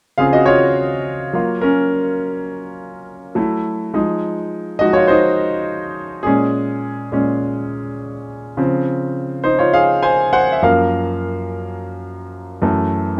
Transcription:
grand piano
0.18 C#3 C4 F4 G#4 F5
0.33 F#4 D#5
0.46 F4 C#5
1.33 F#3 A#3 F4
1.61 C#4 A#4
3.35 F#3 A3 E4
3.94 F3 G#3 D#4
4.79 F3 G#3 D#4 F#4 D#5
4.93 F4 C#5
5.08 D#4 C5
6.23 A#2 G#3 C#4 G#4
7.12 A#2 G#3 C#4
8.57 C#3 F3 C4
9.44 D#4 C5
9.59 F4 C#5
9.73 G#4 F5
10.03 C5 G#5
10.33 C5 F#5
10.52 E5
10.62 F#2 F3 A#3 A#4 F5
12.62 F#2 E3 A3

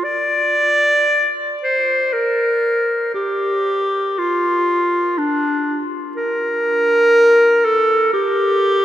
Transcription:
clarinet
0.04 D5
1.63 C5
2.13 A#4
3.14 G4
4.18 F4
5.18 D4
6.17 A#4
7.65 A4
8.13 G4

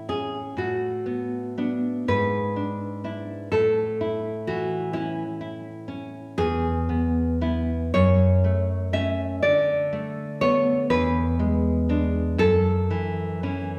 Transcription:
nylon-string guitar
Already playing: A2 E4
0.09 C#4 G#4
0.57 A2 F#4
1.06 B3
1.58 B3 D4
2.08 G#2 B4
2.56 D4
3.04 D4 E4
3.52 A2 A4
4.01 E4
4.47 E3 F#4
4.93 C#4 E4
5.41 E4
5.88 C#4
6.38 E2 G#4
6.89 B3
7.41 B3 E4
7.94 F#2 C#5
8.44 A3
8.93 A3 C#4 E5
9.43 D3 D5
9.93 A3
10.41 A3 B3 C#5
10.90 E2 B4
11.39 G#3
11.89 G#3 D4
12.38 F#2 A4
12.91 E3
13.43 E3 C#4

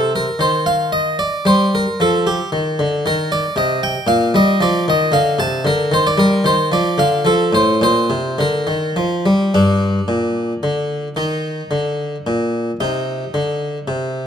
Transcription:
harpsichord
Already playing: C3 A4
0.16 A#4
0.39 D#3 C5
0.66 F5
0.93 D#5
1.19 D5
1.45 G3 C5
1.75 A#4
2.00 F3 A4
2.27 G4
2.52 D#3
2.79 D3
3.06 D#3 A#4
3.32 D5
3.56 C3 D#5
3.83 G5
4.07 A#2 F5
4.34 G3 D#5
4.61 F3 D5
4.88 D#3 D#5
5.12 D3 F5
5.39 C3 A5
5.65 D3 A#4
5.92 D#3 C5
6.07 D5
6.18 G3 A#4
6.44 D#3 C5
6.72 F3 D5
6.98 D3 F5
7.25 F3 A4
7.53 A2 C5
7.81 A#2 C5
8.10 C3
8.39 D3 A#4
8.67 D#3
8.96 F3
9.26 G3
9.54 G2 D4
10.08 A#2
10.63 D3
11.16 D#3 D#4
11.71 D3
12.27 A#2
12.80 C3 D#4
13.34 D3
13.88 C3

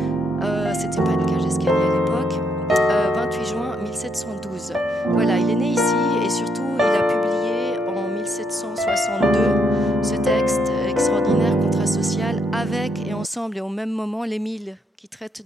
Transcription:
grand piano
Already playing: C2 G2 A2 A#2 C3 D#3 F3 G3 C4 D#4 F4 A#4 D#5 G5
0.66 F5
0.97 F2 D#3 A3 F#4
1.67 D#4 A4 C5
2.70 F#4 A4 D#5
4.75 D5
5.05 A#2 F3
5.12 A#3 D4
5.77 D4 F4 A#4
6.79 F4 A4 D5
8.78 E5
8.88 F5
9.20 D2 C3 G#3 F4 G#4 D5
10.27 C5
10.96 D4 F4 B4
11.26 G2 F3 B3
11.31 D#3

